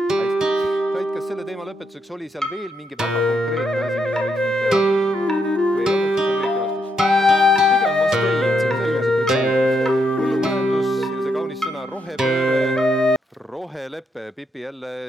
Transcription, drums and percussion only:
2.42 high woodblock medium
3.00 low woodblock soft
3.57 high woodblock soft
4.16 low woodblock soft
4.72 high woodblock soft
5.30 low woodblock soft
5.86 high woodblock soft
6.43 low woodblock soft
6.99 high woodblock medium
7.56 low woodblock soft
8.13 high woodblock soft
8.71 low woodblock soft
9.27 high woodblock medium
9.86 high woodblock soft
9.86 low woodblock soft
10.45 high woodblock soft
11.03 low woodblock soft
11.62 high woodblock medium
12.19 low woodblock soft
12.78 high woodblock soft

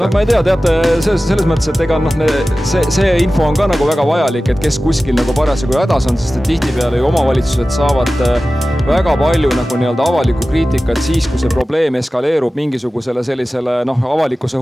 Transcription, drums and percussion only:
0.04 mid tom medium
0.12 kick loud
0.22 mid tom medium
0.30 kick loud
0.30 closed hi-hat medium
0.41 mid tom medium
0.66 kick medium
0.66 closed hi-hat medium
0.66 mid tom medium
0.84 snare loud
0.84 mid tom medium
1.03 closed hi-hat medium
1.13 mid tom medium
1.31 mid tom medium
1.39 closed hi-hat medium
1.57 kick loud
1.57 mid tom medium
1.75 kick loud
1.75 closed hi-hat medium
1.75 mid tom medium
2.03 mid tom medium
2.11 kick medium
2.11 closed hi-hat medium
2.21 mid tom medium
2.29 snare loud
2.47 kick loud
2.47 closed hi-hat medium
2.47 mid tom medium
2.57 snare soft
2.65 mid tom medium
2.83 closed hi-hat medium
2.93 mid tom medium
3.01 kick loud
3.12 mid tom medium
3.19 kick loud
3.19 closed hi-hat medium
3.37 mid tom medium
3.55 kick medium
3.55 closed hi-hat medium
3.55 mid tom medium
3.74 snare loud
3.84 mid tom medium
3.92 closed hi-hat medium
4.02 mid tom medium
4.28 closed hi-hat medium
4.28 mid tom medium
4.46 kick loud
4.46 mid tom medium
4.64 kick loud
4.64 closed hi-hat medium
4.74 mid tom medium
4.92 mid tom medium
5.00 kick medium
5.00 closed hi-hat medium
5.18 snare loud
5.18 mid tom medium
5.28 closed hi-hat soft
5.36 kick loud
5.36 closed hi-hat medium
5.36 mid tom medium
5.47 snare soft
5.65 mid tom medium
5.72 closed hi-hat medium
5.83 mid tom medium
5.90 kick loud
6.01 mid tom medium
6.08 kick loud
6.08 closed hi-hat medium
6.19 mid tom medium
6.45 kick medium
6.45 closed hi-hat medium
6.45 mid tom medium
6.63 snare loud
6.63 mid tom medium
6.81 closed hi-hat medium
6.91 mid tom medium
7.09 mid tom medium
7.17 closed hi-hat medium
7.35 kick loud
7.35 mid tom medium
7.53 kick loud
7.53 closed hi-hat medium
7.53 mid tom medium
7.81 mid tom medium
7.89 kick medium
7.89 closed hi-hat medium
7.99 mid tom medium
8.07 snare loud
8.25 kick loud
8.25 closed hi-hat medium
8.25 mid tom medium
8.36 snare soft
8.43 mid tom medium
8.61 closed hi-hat medium
8.72 mid tom medium
8.79 kick loud
8.90 mid tom medium
8.98 kick loud
9.15 mid tom medium
9.34 kick medium
9.34 closed hi-hat medium
9.34 mid tom medium
9.52 snare loud
9.62 mid tom medium
9.70 closed hi-hat medium
9.80 mid tom medium
10.06 closed hi-hat medium
10.06 mid tom medium
10.24 kick loud
10.24 mid tom medium
10.42 kick loud
10.42 closed hi-hat medium
10.52 mid tom medium
10.70 mid tom medium
10.78 kick medium
10.78 closed hi-hat medium
10.96 snare loud
10.96 mid tom medium
11.07 closed hi-hat soft
11.14 kick loud
11.14 closed hi-hat medium
11.14 mid tom medium
11.25 snare soft
11.43 cross-stick medium
11.43 mid tom medium
11.51 kick medium
11.51 cross-stick medium
11.51 closed hi-hat medium

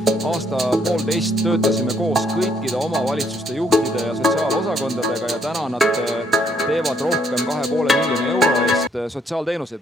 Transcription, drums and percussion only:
0.07 shaker medium
0.20 shaker soft
0.33 shaker soft
0.59 shaker medium
0.72 shaker soft
0.85 shaker soft
0.98 shaker soft
1.11 shaker medium
1.25 shaker soft
1.37 shaker soft
1.64 shaker medium
1.77 shaker soft
1.90 shaker soft
2.16 shaker medium
2.29 shaker soft
2.42 shaker soft
2.68 shaker medium
2.81 shaker soft
2.94 shaker soft
3.07 shaker soft
3.20 shaker medium
3.33 shaker soft
3.46 shaker soft
3.72 shaker medium
3.85 shaker soft
3.98 shaker soft
4.24 shaker medium
4.37 shaker soft
4.50 shaker soft
4.77 shaker medium
4.90 shaker soft
5.03 shaker soft
5.16 shaker soft
5.29 shaker medium
5.42 shaker soft
5.55 shaker soft
5.81 shaker medium
5.94 shaker soft
6.07 shaker soft
6.33 shaker medium
6.46 shaker soft
6.59 shaker soft
6.85 shaker medium
6.98 shaker soft
7.11 shaker soft
7.25 shaker soft
7.37 shaker medium
7.51 shaker soft
7.64 shaker soft
7.90 shaker medium
8.03 shaker soft
8.16 shaker soft
8.42 shaker medium
8.55 shaker soft
8.68 shaker soft
8.81 shaker soft

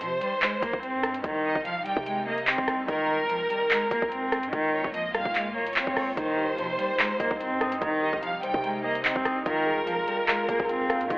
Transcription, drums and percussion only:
0.01 closed hi-hat medium
0.21 closed hi-hat medium
0.42 clap loud
0.62 kick loud
0.62 closed hi-hat medium
0.73 kick loud
0.83 closed hi-hat medium
1.03 cross-stick loud
1.03 closed hi-hat medium
1.14 closed hi-hat medium
1.24 kick loud
1.24 closed hi-hat medium
1.55 kick medium
1.65 closed hi-hat medium
1.86 closed hi-hat medium
1.97 kick loud
2.06 closed hi-hat medium
2.38 closed hi-hat medium
2.47 clap loud
2.58 kick loud
2.68 cross-stick loud
2.68 closed hi-hat medium
2.88 kick loud
2.88 closed hi-hat medium
3.30 closed hi-hat medium
3.50 closed hi-hat medium
3.71 clap loud
3.91 kick loud
3.91 closed hi-hat medium
4.02 kick loud
4.12 closed hi-hat medium
4.32 cross-stick loud
4.32 closed hi-hat medium
4.43 closed hi-hat medium
4.53 kick loud
4.53 closed hi-hat medium
4.84 kick loud
4.94 closed hi-hat medium
5.15 cross-stick loud
5.15 closed hi-hat medium
5.25 kick loud
5.35 clap medium
5.35 closed hi-hat medium
5.67 closed hi-hat medium
5.73 clap loud
5.73 closed hi-hat medium
5.80 closed hi-hat soft
5.87 kick loud
5.97 cross-stick loud
5.97 open hi-hat medium
6.17 kick loud
6.17 closed hi-hat medium
6.58 closed hi-hat medium
6.79 closed hi-hat medium
6.99 clap loud
7.20 kick loud
7.20 closed hi-hat medium
7.31 kick loud
7.41 closed hi-hat medium
7.61 cross-stick loud
7.61 closed hi-hat medium
7.72 closed hi-hat medium
7.82 kick loud
7.82 closed hi-hat medium
8.13 kick loud
8.23 closed hi-hat medium
8.43 closed hi-hat medium
8.54 kick loud
8.64 closed hi-hat medium
8.95 closed hi-hat medium
9.05 clap loud
9.16 kick loud
9.25 cross-stick loud
9.25 closed hi-hat medium
9.46 kick loud
9.46 closed hi-hat medium
9.87 closed hi-hat medium
10.08 closed hi-hat medium
10.28 clap loud
10.49 kick loud
10.49 closed hi-hat medium
10.60 kick loud
10.69 closed hi-hat medium
10.90 cross-stick loud
10.90 closed hi-hat medium
11.01 closed hi-hat medium
11.10 kick loud
11.10 closed hi-hat medium

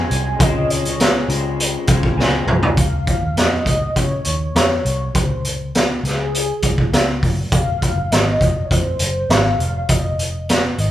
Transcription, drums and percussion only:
0.11 closed hi-hat medium
0.40 kick loud
0.40 closed hi-hat medium
0.70 closed hi-hat medium
0.85 closed hi-hat medium
1.00 snare loud
1.00 closed hi-hat medium
1.29 closed hi-hat medium
1.60 closed hi-hat medium
1.87 kick medium
1.87 closed hi-hat medium
2.03 kick medium
2.20 snare medium
2.48 mid tom medium
2.63 floor tom medium
2.77 kick loud
2.77 closed hi-hat loud
3.07 kick medium
3.07 closed hi-hat medium
3.37 snare medium
3.37 closed hi-hat medium
3.66 kick medium
3.66 closed hi-hat medium
3.96 kick medium
3.96 closed hi-hat medium
4.25 closed hi-hat medium
4.56 snare loud
4.56 closed hi-hat medium
4.85 closed hi-hat medium
5.15 kick loud
5.15 closed hi-hat medium
5.45 closed hi-hat medium
5.75 snare loud
5.75 closed hi-hat medium
6.05 snare soft
6.05 closed hi-hat medium
6.34 closed hi-hat medium
6.62 kick medium
6.62 closed hi-hat medium
6.78 kick medium
6.93 snare loud
6.93 closed hi-hat medium
7.23 kick medium
7.23 open hi-hat soft
7.52 kick loud
7.52 closed hi-hat medium
7.82 kick medium
7.82 closed hi-hat medium
8.12 snare loud
8.12 closed hi-hat medium
8.41 kick medium
8.41 closed hi-hat medium
8.71 kick medium
8.71 closed hi-hat medium
8.99 closed hi-hat medium
9.30 snare loud
9.30 closed hi-hat medium
9.60 closed hi-hat medium
9.89 kick loud
9.89 closed hi-hat medium
10.19 closed hi-hat medium
10.49 snare loud
10.49 closed hi-hat medium
10.78 closed hi-hat medium

